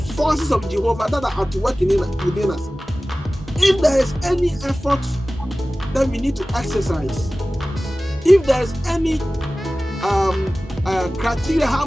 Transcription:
0.00 0.34 F#1 loud
0.00 10.76 F#4 medium
0.00 11.85 B4 medium
0.00 11.85 E5 medium
0.00 11.85 G#5 medium
0.10 snare medium
0.10 closed hi-hat soft
0.17 0.37 E4 medium
0.17 0.37 G#4 medium
0.17 0.37 A4 medium
0.17 0.37 B4 loud
0.17 open hi-hat loud
0.32 0.96 C#2 medium
0.32 closed hi-hat medium
0.40 clap loud
0.55 kick medium
0.63 1.96 E4 medium
0.63 1.96 G#4 medium
0.63 1.96 A4 medium
0.63 1.96 B4 medium
0.63 open hi-hat loud
0.77 closed hi-hat medium
1.00 open hi-hat medium
1.08 kick loud
1.08 snare medium
1.08 open hi-hat loud
1.22 1.73 F#1 loud
1.22 closed hi-hat medium
1.30 clap loud
1.30 closed hi-hat medium
1.53 open hi-hat loud
1.67 snare medium
1.67 closed hi-hat medium
1.75 2.14 F#1 loud
1.90 snare medium
1.90 closed hi-hat soft
1.98 2.13 E4 medium
1.98 2.13 G#4 medium
1.98 2.13 A4 medium
1.98 2.13 B4 loud
1.98 open hi-hat loud
2.13 2.76 C#2 medium
2.13 closed hi-hat medium
2.20 clap loud
2.43 2.58 E4 loud
2.43 2.58 G#4 medium
2.43 2.58 A4 medium
2.43 2.58 B4 loud
2.43 open hi-hat loud
2.58 closed hi-hat medium
2.80 clap medium
2.88 3.21 C#2 loud
2.88 kick loud
2.88 snare medium
2.88 open hi-hat loud
3.03 closed hi-hat medium
3.11 clap loud
3.11 closed hi-hat soft
3.25 3.43 F#1 medium
3.25 kick loud
3.33 open hi-hat loud
3.48 3.54 F#1 loud
3.48 snare medium
3.48 closed hi-hat medium
3.56 3.94 B1 loud
3.56 kick loud
3.70 snare medium
3.70 closed hi-hat soft
3.78 3.98 C#4 medium
3.78 3.98 E4 medium
3.78 3.98 A4 loud
3.78 open hi-hat loud
3.93 4.56 F#1 medium
3.93 closed hi-hat medium
4.01 clap loud
4.16 kick medium
4.23 5.57 C#4 medium
4.23 5.57 E4 medium
4.23 5.57 A4 medium
4.23 open hi-hat loud
4.38 closed hi-hat medium
4.61 open hi-hat medium
4.69 kick loud
4.69 snare medium
4.69 open hi-hat loud
4.83 5.34 B1 loud
4.83 closed hi-hat medium
4.91 clap loud
4.91 closed hi-hat soft
5.14 open hi-hat loud
5.28 snare medium
5.28 closed hi-hat medium
5.36 5.75 B1 loud
5.51 snare medium
5.51 closed hi-hat soft
5.59 5.73 C#4 medium
5.59 5.73 E4 medium
5.59 5.73 A4 loud
5.59 open hi-hat loud
5.73 6.37 F#1 loud
5.73 closed hi-hat medium
5.81 clap loud
6.04 6.19 C#4 loud
6.04 6.19 E4 medium
6.04 6.19 A4 loud
6.04 kick medium
6.04 open hi-hat loud
6.19 closed hi-hat medium
6.41 clap medium
6.49 6.96 F#1 loud
6.49 kick loud
6.49 snare medium
6.49 open hi-hat loud
6.64 6.80 C#4 medium
6.64 6.80 E4 medium
6.64 6.80 G#4 medium
6.64 closed hi-hat medium
6.72 clap loud
6.72 closed hi-hat medium
6.86 6.94 C#4 loud
6.86 6.94 E4 medium
6.86 6.94 B4 loud
6.86 kick loud
6.94 7.14 A1 medium
6.94 open hi-hat medium
7.09 7.37 E4 medium
7.09 7.37 G#4 medium
7.09 7.37 A4 medium
7.09 7.37 D#5 medium
7.09 snare medium
7.09 closed hi-hat medium
7.17 7.55 F#1 medium
7.17 kick loud
7.31 snare medium
7.31 closed hi-hat soft
7.39 7.59 E4 loud
7.39 7.59 G#4 medium
7.39 7.59 A4 medium
7.39 7.59 B4 loud
7.39 open hi-hat loud
7.54 8.17 C#2 loud
7.54 closed hi-hat medium
7.62 clap loud
7.76 7.96 B4 loud
7.76 kick medium
7.84 9.18 E4 medium
7.84 9.18 G#4 medium
7.84 9.18 A4 medium
7.84 9.18 B4 medium
7.84 open hi-hat loud
7.99 8.14 C#5 loud
7.99 closed hi-hat medium
8.22 open hi-hat medium
8.29 kick loud
8.29 snare medium
8.29 open hi-hat loud
8.44 8.95 F#1 loud
8.44 8.59 A4 medium
8.44 closed hi-hat medium
8.52 clap loud
8.52 closed hi-hat medium
8.75 open hi-hat loud
8.89 snare medium
8.89 closed hi-hat medium
8.97 9.36 F#1 loud
9.12 snare medium
9.12 closed hi-hat soft
9.20 9.34 E4 medium
9.20 9.34 G#4 medium
9.20 9.34 A4 medium
9.20 9.34 B4 loud
9.20 open hi-hat loud
9.34 9.98 C#2 loud
9.34 closed hi-hat medium
9.42 clap loud
9.57 9.71 A4 medium
9.65 9.80 E4 loud
9.65 9.79 G#4 medium
9.65 9.79 A4 medium
9.65 9.80 B4 loud
9.65 open hi-hat loud
9.79 10.41 A4 loud
9.79 closed hi-hat medium
10.02 clap medium
10.10 10.43 C#2 loud
10.10 kick loud
10.10 snare medium
10.10 open hi-hat loud
10.25 closed hi-hat medium
10.33 clap loud
10.33 closed hi-hat medium
10.47 10.64 F#1 medium
10.47 kick loud
10.55 open hi-hat loud
10.70 10.76 F#1 loud
10.70 snare medium
10.70 closed hi-hat medium
10.77 11.16 B1 loud
10.77 11.85 F#4 medium
10.77 kick loud
10.92 snare medium
10.92 closed hi-hat soft
11.00 11.20 C#4 loud
11.00 11.20 E4 medium
11.00 11.20 A4 loud
11.00 open hi-hat loud
11.15 11.78 F#1 loud
11.15 closed hi-hat medium
11.23 clap loud
11.37 11.57 B4 loud
11.37 kick medium
11.45 11.85 C#4 medium
11.45 11.85 E4 medium
11.45 11.85 A4 medium
11.45 open hi-hat loud
11.60 11.75 C#5 loud
11.60 closed hi-hat medium

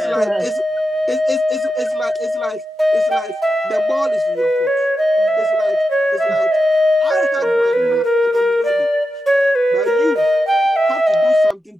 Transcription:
0.00 2.47 D#5 medium
2.79 3.08 D#5 medium
3.11 3.18 G5 medium
3.42 3.75 E5 medium
3.73 4.36 D#5 medium
4.36 4.68 B4 medium
4.67 4.97 C#5 medium
4.98 5.29 D#5 medium
5.28 5.61 E5 medium
5.60 5.90 D#5 medium
5.90 6.18 C#5 medium
6.19 6.53 E5 medium
6.52 7.12 D#5 medium
7.10 7.44 C#5 medium
7.42 7.74 A#4 medium
7.73 8.02 B4 medium
8.04 8.33 A#4 medium
8.34 8.63 A#4 medium
8.65 9.03 D5 medium
9.26 9.57 C#5 loud
9.55 9.85 B4 medium
9.85 10.15 A#4 medium
10.16 10.45 D#5 loud
10.47 10.78 G5 medium
10.76 11.08 E5 medium
11.06 11.51 D#5 medium

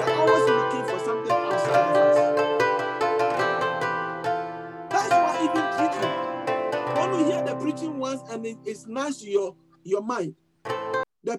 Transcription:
0.00 1.66 C3 medium
0.00 1.64 E3 medium
0.05 1.68 A3 medium
0.05 0.29 E4 loud
0.05 0.27 A4 loud
0.27 0.48 A4 medium
0.27 0.47 C5 loud
0.47 0.88 G4 medium
0.47 0.87 B4 loud
0.88 1.29 E4 medium
0.88 1.30 A4 loud
1.29 1.52 D4 loud
1.29 1.53 F4 loud
1.51 1.73 E4 medium
1.51 1.74 G4 loud
1.64 3.33 D3 loud
1.64 3.36 F3 medium
1.71 1.74 A3 medium
1.71 1.95 D4 loud
1.71 1.96 F4 loud
1.95 2.16 E4 medium
1.95 2.16 G4 loud
2.16 2.37 F4 medium
2.16 2.37 A4 loud
2.37 2.59 A4 medium
2.37 2.59 C5 loud
2.60 2.78 G4 loud
2.60 2.79 B4 loud
2.79 3.00 E4 medium
2.79 3.00 G4 loud
3.01 3.18 F4 medium
3.01 3.22 A4 loud
3.19 3.36 D4 medium
3.19 3.40 F4 loud
3.30 5.00 E2 medium
3.30 5.05 E3 medium
3.37 5.06 C4 medium
3.37 3.61 G4 loud
3.41 3.61 E4 medium
3.61 3.82 A4 medium
3.61 3.81 C5 loud
3.81 4.23 G4 medium
3.81 4.24 B4 loud
4.24 4.87 F4 medium
4.24 4.87 A4 loud
4.91 5.10 E4 medium
4.91 5.13 G4 loud
5.01 5.94 F2 medium
5.01 5.96 A3 medium
5.11 5.33 C4 medium
5.11 5.33 F4 loud
5.34 5.56 C4 medium
5.34 5.57 E4 medium
5.55 5.78 E4 medium
5.55 5.79 G4 loud
5.78 6.01 D4 medium
5.78 6.02 F4 loud
5.92 6.86 G2 medium
5.92 6.90 F3 medium
5.99 6.47 B3 medium
5.99 6.47 E4 loud
6.03 6.46 C4 medium
6.47 6.70 A3 medium
6.47 6.72 C4 loud
6.72 6.95 B3 medium
6.72 6.96 D4 loud
6.87 10.61 C3 medium
6.87 10.63 E3 medium
6.96 10.21 G3 medium
6.96 10.21 C4 loud
10.65 11.03 A2 medium
10.65 11.03 E3 medium
10.65 11.03 C4 medium
10.70 10.92 A4 loud
10.94 11.03 C5 medium

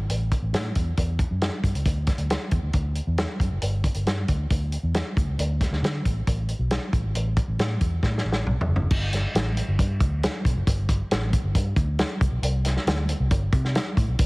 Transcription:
0.10 0.35 A1 medium
0.10 closed hi-hat loud
0.31 kick medium
0.31 closed hi-hat medium
0.42 0.55 A1 medium
0.53 0.70 A2 medium
0.53 snare loud
0.53 closed hi-hat medium
0.75 0.92 E2 medium
0.75 kick medium
0.75 closed hi-hat medium
0.97 1.23 E2 medium
0.97 kick medium
0.97 closed hi-hat medium
1.19 kick medium
1.19 closed hi-hat medium
1.31 1.48 F#2 medium
1.41 snare medium
1.41 closed hi-hat medium
1.64 1.72 G2 medium
1.64 kick medium
1.64 closed hi-hat medium
1.75 1.83 C#2 medium
1.75 closed hi-hat soft
1.85 2.11 D2 medium
1.85 kick medium
1.85 closed hi-hat medium
2.07 kick medium
2.07 snare soft
2.07 closed hi-hat medium
2.18 2.35 D2 medium
2.18 closed hi-hat soft
2.30 snare medium
2.30 closed hi-hat medium
2.51 2.60 E2 medium
2.51 kick medium
2.51 closed hi-hat medium
2.63 2.71 D2 medium
2.73 2.99 D2 medium
2.73 kick medium
2.73 closed hi-hat medium
2.95 closed hi-hat soft
3.07 3.24 E2 medium
3.18 snare loud
3.18 closed hi-hat medium
3.40 3.49 F#2 medium
3.40 kick medium
3.40 closed hi-hat medium
3.51 3.60 F#1 medium
3.62 3.87 G1 medium
3.62 closed hi-hat loud
3.84 kick medium
3.84 closed hi-hat medium
3.94 4.04 G1 medium
3.94 closed hi-hat medium
4.06 4.23 G2 medium
4.06 snare medium
4.06 closed hi-hat medium
4.28 4.45 D2 medium
4.28 kick medium
4.28 closed hi-hat medium
4.50 4.76 D2 medium
4.50 kick medium
4.50 closed hi-hat medium
4.72 closed hi-hat medium
4.83 5.00 E2 medium
4.94 snare medium
4.94 closed hi-hat medium
5.17 5.25 D2 medium
5.17 kick medium
5.17 closed hi-hat medium
5.27 5.36 C#2 medium
5.39 5.64 D2 loud
5.39 closed hi-hat loud
5.61 kick medium
5.61 snare soft
5.61 closed hi-hat medium
5.71 5.80 D2 medium
5.71 snare soft
5.82 5.99 D3 medium
5.82 snare loud
5.82 closed hi-hat medium
6.05 6.22 A1 medium
6.05 kick medium
6.05 closed hi-hat medium
6.27 6.52 A1 medium
6.27 kick medium
6.27 closed hi-hat medium
6.49 closed hi-hat soft
6.59 6.76 B1 medium
6.71 snare loud
6.71 closed hi-hat medium
6.93 7.01 A1 medium
6.93 kick medium
6.93 closed hi-hat medium
7.04 7.12 G#1 medium
7.15 7.40 A1 medium
7.15 closed hi-hat medium
7.37 kick medium
7.37 closed hi-hat medium
7.48 7.56 A1 medium
7.59 7.76 A2 medium
7.59 snare loud
7.59 closed hi-hat medium
7.81 7.98 E2 medium
7.81 kick medium
7.81 closed hi-hat medium
8.03 8.20 A2 medium
8.03 kick medium
8.03 snare soft
8.18 snare soft
8.25 8.42 A1 medium
8.32 snare medium
8.46 8.55 B1 medium
8.46 mid tom medium
8.61 floor tom medium
8.68 8.85 F#1 medium
8.76 floor tom medium
8.91 9.25 G1 medium
8.91 kick loud
8.91 crash medium
9.13 snare soft
9.13 closed hi-hat medium
9.35 9.60 A1 medium
9.35 snare loud
9.35 closed hi-hat medium
9.57 closed hi-hat medium
9.68 9.77 G1 medium
9.79 10.02 G2 medium
9.79 kick medium
9.79 closed hi-hat medium
10.00 10.26 D2 medium
10.00 kick loud
10.00 closed hi-hat medium
10.23 snare loud
10.23 closed hi-hat medium
10.45 10.54 B1 medium
10.45 kick medium
10.45 closed hi-hat medium
10.56 10.64 F#1 medium
10.67 11.01 G1 loud
10.67 kick loud
10.67 closed hi-hat loud
10.89 kick medium
10.89 closed hi-hat medium
11.11 11.36 A1 medium
11.11 snare loud
11.11 closed hi-hat medium
11.33 kick medium
11.33 closed hi-hat medium
11.44 11.52 G1 medium
11.55 11.72 G2 loud
11.55 kick medium
11.55 closed hi-hat medium
11.76 12.02 D2 medium
11.76 kick medium
11.76 closed hi-hat medium
11.99 snare loud
11.99 closed hi-hat medium
12.21 12.30 C2 medium
12.21 kick loud
12.21 closed hi-hat medium
12.32 12.40 B1 medium
12.42 12.76 C2 loud
12.42 closed hi-hat loud
12.65 snare soft
12.65 closed hi-hat medium
12.77 snare soft
12.87 13.12 D2 loud
12.87 snare loud
12.87 closed hi-hat medium
13.09 closed hi-hat medium
13.20 13.28 C2 medium
13.31 13.48 G1 medium
13.31 kick medium
13.31 closed hi-hat medium
13.53 13.78 C3 loud
13.53 kick loud
13.53 closed hi-hat medium
13.65 snare soft
13.75 snare loud
13.75 closed hi-hat medium
13.97 14.05 A2 medium
13.97 kick medium
13.97 closed hi-hat medium
14.08 14.16 B1 medium
14.19 14.26 C2 loud
14.19 kick loud
14.19 closed hi-hat loud

